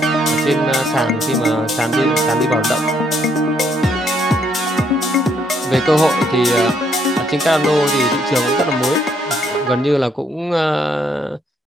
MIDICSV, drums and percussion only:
0, 0, Header, 1, 2, 480
1, 0, Start_track
1, 0, Key_signature, -6, "minor"
1, 0, Tempo, 476190
1, 23, Time_signature, 4, 2, 24, 8
1, 10003, End_track
2, 0, Start_track
2, 0, Title_t, "Drums"
2, 23, Note_on_c, 9, 75, 50
2, 27, Note_on_c, 9, 82, 37
2, 124, Note_off_c, 9, 75, 0
2, 128, Note_off_c, 9, 82, 0
2, 263, Note_on_c, 9, 46, 111
2, 269, Note_on_c, 9, 82, 90
2, 364, Note_off_c, 9, 46, 0
2, 370, Note_off_c, 9, 82, 0
2, 384, Note_on_c, 9, 75, 51
2, 384, Note_on_c, 9, 82, 51
2, 485, Note_off_c, 9, 75, 0
2, 485, Note_off_c, 9, 82, 0
2, 510, Note_on_c, 9, 82, 39
2, 610, Note_off_c, 9, 82, 0
2, 741, Note_on_c, 9, 82, 87
2, 743, Note_on_c, 9, 46, 109
2, 743, Note_on_c, 9, 75, 52
2, 842, Note_off_c, 9, 82, 0
2, 844, Note_off_c, 9, 46, 0
2, 844, Note_off_c, 9, 75, 0
2, 867, Note_on_c, 9, 82, 53
2, 968, Note_off_c, 9, 82, 0
2, 981, Note_on_c, 9, 82, 41
2, 1082, Note_off_c, 9, 82, 0
2, 1104, Note_on_c, 9, 75, 52
2, 1205, Note_off_c, 9, 75, 0
2, 1221, Note_on_c, 9, 82, 99
2, 1223, Note_on_c, 9, 46, 103
2, 1322, Note_off_c, 9, 82, 0
2, 1324, Note_off_c, 9, 46, 0
2, 1349, Note_on_c, 9, 82, 57
2, 1450, Note_off_c, 9, 82, 0
2, 1458, Note_on_c, 9, 82, 42
2, 1463, Note_on_c, 9, 75, 51
2, 1559, Note_off_c, 9, 82, 0
2, 1564, Note_off_c, 9, 75, 0
2, 1698, Note_on_c, 9, 82, 85
2, 1703, Note_on_c, 9, 46, 106
2, 1799, Note_off_c, 9, 82, 0
2, 1804, Note_off_c, 9, 46, 0
2, 1824, Note_on_c, 9, 75, 51
2, 1831, Note_on_c, 9, 82, 51
2, 1925, Note_off_c, 9, 75, 0
2, 1931, Note_off_c, 9, 82, 0
2, 1940, Note_on_c, 9, 82, 42
2, 2041, Note_off_c, 9, 82, 0
2, 2183, Note_on_c, 9, 46, 108
2, 2183, Note_on_c, 9, 75, 50
2, 2187, Note_on_c, 9, 82, 91
2, 2284, Note_off_c, 9, 46, 0
2, 2284, Note_off_c, 9, 75, 0
2, 2288, Note_off_c, 9, 82, 0
2, 2310, Note_on_c, 9, 82, 53
2, 2411, Note_off_c, 9, 82, 0
2, 2425, Note_on_c, 9, 82, 42
2, 2526, Note_off_c, 9, 82, 0
2, 2544, Note_on_c, 9, 75, 51
2, 2645, Note_off_c, 9, 75, 0
2, 2663, Note_on_c, 9, 46, 109
2, 2663, Note_on_c, 9, 82, 99
2, 2764, Note_off_c, 9, 46, 0
2, 2764, Note_off_c, 9, 82, 0
2, 2787, Note_on_c, 9, 82, 48
2, 2888, Note_off_c, 9, 82, 0
2, 2903, Note_on_c, 9, 75, 50
2, 2906, Note_on_c, 9, 82, 37
2, 3004, Note_off_c, 9, 75, 0
2, 3007, Note_off_c, 9, 82, 0
2, 3143, Note_on_c, 9, 46, 106
2, 3143, Note_on_c, 9, 82, 88
2, 3244, Note_off_c, 9, 46, 0
2, 3244, Note_off_c, 9, 82, 0
2, 3264, Note_on_c, 9, 75, 50
2, 3265, Note_on_c, 9, 82, 57
2, 3365, Note_off_c, 9, 75, 0
2, 3366, Note_off_c, 9, 82, 0
2, 3384, Note_on_c, 9, 82, 37
2, 3484, Note_off_c, 9, 82, 0
2, 3623, Note_on_c, 9, 46, 106
2, 3623, Note_on_c, 9, 75, 51
2, 3629, Note_on_c, 9, 82, 93
2, 3724, Note_off_c, 9, 46, 0
2, 3724, Note_off_c, 9, 75, 0
2, 3730, Note_off_c, 9, 82, 0
2, 3743, Note_on_c, 9, 82, 54
2, 3844, Note_off_c, 9, 82, 0
2, 3863, Note_on_c, 9, 36, 116
2, 3866, Note_on_c, 9, 82, 35
2, 3964, Note_off_c, 9, 36, 0
2, 3966, Note_off_c, 9, 82, 0
2, 4103, Note_on_c, 9, 46, 104
2, 4103, Note_on_c, 9, 75, 51
2, 4107, Note_on_c, 9, 82, 92
2, 4204, Note_off_c, 9, 46, 0
2, 4204, Note_off_c, 9, 75, 0
2, 4208, Note_off_c, 9, 82, 0
2, 4222, Note_on_c, 9, 82, 49
2, 4323, Note_off_c, 9, 82, 0
2, 4343, Note_on_c, 9, 36, 123
2, 4345, Note_on_c, 9, 82, 41
2, 4444, Note_off_c, 9, 36, 0
2, 4446, Note_off_c, 9, 82, 0
2, 4464, Note_on_c, 9, 75, 50
2, 4565, Note_off_c, 9, 75, 0
2, 4582, Note_on_c, 9, 82, 86
2, 4584, Note_on_c, 9, 46, 100
2, 4682, Note_off_c, 9, 82, 0
2, 4684, Note_off_c, 9, 46, 0
2, 4704, Note_on_c, 9, 82, 46
2, 4805, Note_off_c, 9, 82, 0
2, 4810, Note_on_c, 9, 82, 41
2, 4823, Note_on_c, 9, 36, 114
2, 4823, Note_on_c, 9, 75, 49
2, 4911, Note_off_c, 9, 82, 0
2, 4924, Note_off_c, 9, 36, 0
2, 4924, Note_off_c, 9, 75, 0
2, 5056, Note_on_c, 9, 82, 78
2, 5063, Note_on_c, 9, 46, 105
2, 5157, Note_off_c, 9, 82, 0
2, 5164, Note_off_c, 9, 46, 0
2, 5184, Note_on_c, 9, 75, 51
2, 5188, Note_on_c, 9, 82, 56
2, 5285, Note_off_c, 9, 75, 0
2, 5289, Note_off_c, 9, 82, 0
2, 5298, Note_on_c, 9, 82, 33
2, 5303, Note_on_c, 9, 36, 121
2, 5399, Note_off_c, 9, 82, 0
2, 5404, Note_off_c, 9, 36, 0
2, 5543, Note_on_c, 9, 46, 104
2, 5543, Note_on_c, 9, 75, 49
2, 5547, Note_on_c, 9, 82, 97
2, 5644, Note_off_c, 9, 46, 0
2, 5644, Note_off_c, 9, 75, 0
2, 5648, Note_off_c, 9, 82, 0
2, 5665, Note_on_c, 9, 82, 51
2, 5766, Note_off_c, 9, 82, 0
2, 5783, Note_on_c, 9, 36, 109
2, 5786, Note_on_c, 9, 82, 36
2, 5884, Note_off_c, 9, 36, 0
2, 5887, Note_off_c, 9, 82, 0
2, 5904, Note_on_c, 9, 75, 49
2, 6005, Note_off_c, 9, 75, 0
2, 6023, Note_on_c, 9, 46, 97
2, 6023, Note_on_c, 9, 82, 88
2, 6124, Note_off_c, 9, 46, 0
2, 6124, Note_off_c, 9, 82, 0
2, 6145, Note_on_c, 9, 82, 46
2, 6246, Note_off_c, 9, 82, 0
2, 6263, Note_on_c, 9, 36, 116
2, 6264, Note_on_c, 9, 75, 48
2, 6264, Note_on_c, 9, 82, 38
2, 6364, Note_off_c, 9, 36, 0
2, 6364, Note_off_c, 9, 82, 0
2, 6365, Note_off_c, 9, 75, 0
2, 6499, Note_on_c, 9, 82, 100
2, 6504, Note_on_c, 9, 46, 104
2, 6600, Note_off_c, 9, 82, 0
2, 6604, Note_off_c, 9, 46, 0
2, 6623, Note_on_c, 9, 82, 49
2, 6625, Note_on_c, 9, 75, 51
2, 6724, Note_off_c, 9, 82, 0
2, 6726, Note_off_c, 9, 75, 0
2, 6743, Note_on_c, 9, 36, 120
2, 6748, Note_on_c, 9, 82, 41
2, 6844, Note_off_c, 9, 36, 0
2, 6848, Note_off_c, 9, 82, 0
2, 6984, Note_on_c, 9, 46, 101
2, 6984, Note_on_c, 9, 75, 48
2, 6985, Note_on_c, 9, 82, 93
2, 7084, Note_off_c, 9, 46, 0
2, 7084, Note_off_c, 9, 75, 0
2, 7085, Note_off_c, 9, 82, 0
2, 7100, Note_on_c, 9, 82, 49
2, 7201, Note_off_c, 9, 82, 0
2, 7217, Note_on_c, 9, 82, 37
2, 7223, Note_on_c, 9, 36, 112
2, 7318, Note_off_c, 9, 82, 0
2, 7324, Note_off_c, 9, 36, 0
2, 7345, Note_on_c, 9, 75, 50
2, 7445, Note_off_c, 9, 75, 0
2, 7457, Note_on_c, 9, 82, 74
2, 7463, Note_on_c, 9, 46, 98
2, 7558, Note_off_c, 9, 82, 0
2, 7564, Note_off_c, 9, 46, 0
2, 7587, Note_on_c, 9, 82, 45
2, 7688, Note_off_c, 9, 82, 0
2, 7701, Note_on_c, 9, 82, 35
2, 7703, Note_on_c, 9, 36, 110
2, 7703, Note_on_c, 9, 75, 51
2, 7802, Note_off_c, 9, 82, 0
2, 7804, Note_off_c, 9, 36, 0
2, 7804, Note_off_c, 9, 75, 0
2, 7935, Note_on_c, 9, 82, 92
2, 7943, Note_on_c, 9, 46, 99
2, 8036, Note_off_c, 9, 82, 0
2, 8044, Note_off_c, 9, 46, 0
2, 8063, Note_on_c, 9, 82, 53
2, 8064, Note_on_c, 9, 75, 54
2, 8164, Note_off_c, 9, 82, 0
2, 8165, Note_off_c, 9, 75, 0
2, 8183, Note_on_c, 9, 36, 116
2, 8184, Note_on_c, 9, 82, 39
2, 8284, Note_off_c, 9, 36, 0
2, 8285, Note_off_c, 9, 82, 0
2, 8423, Note_on_c, 9, 82, 90
2, 8424, Note_on_c, 9, 46, 99
2, 8424, Note_on_c, 9, 75, 49
2, 8524, Note_off_c, 9, 82, 0
2, 8525, Note_off_c, 9, 46, 0
2, 8525, Note_off_c, 9, 75, 0
2, 8546, Note_on_c, 9, 82, 51
2, 8646, Note_off_c, 9, 82, 0
2, 8661, Note_on_c, 9, 82, 35
2, 8664, Note_on_c, 9, 36, 112
2, 8761, Note_off_c, 9, 82, 0
2, 8764, Note_off_c, 9, 36, 0
2, 8785, Note_on_c, 9, 75, 50
2, 8885, Note_off_c, 9, 75, 0
2, 8904, Note_on_c, 9, 46, 98
2, 8904, Note_on_c, 9, 82, 85
2, 9004, Note_off_c, 9, 46, 0
2, 9004, Note_off_c, 9, 82, 0
2, 9022, Note_on_c, 9, 82, 53
2, 9123, Note_off_c, 9, 82, 0
2, 9143, Note_on_c, 9, 36, 117
2, 9144, Note_on_c, 9, 75, 52
2, 9148, Note_on_c, 9, 82, 34
2, 9244, Note_off_c, 9, 36, 0
2, 9244, Note_off_c, 9, 75, 0
2, 9249, Note_off_c, 9, 82, 0
2, 9383, Note_on_c, 9, 46, 101
2, 9389, Note_on_c, 9, 82, 79
2, 9484, Note_off_c, 9, 46, 0
2, 9489, Note_off_c, 9, 82, 0
2, 9505, Note_on_c, 9, 75, 54
2, 9507, Note_on_c, 9, 82, 48
2, 9605, Note_off_c, 9, 75, 0
2, 9608, Note_off_c, 9, 82, 0
2, 10003, End_track
0, 0, End_of_file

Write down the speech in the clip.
ở trên uh, sàn khi mà sàn đi sàn đi vào hoạt động về cơ hội thì ờ, ở trên Cardano thì thị trường cũng rất là mới gần như là cũng ờ,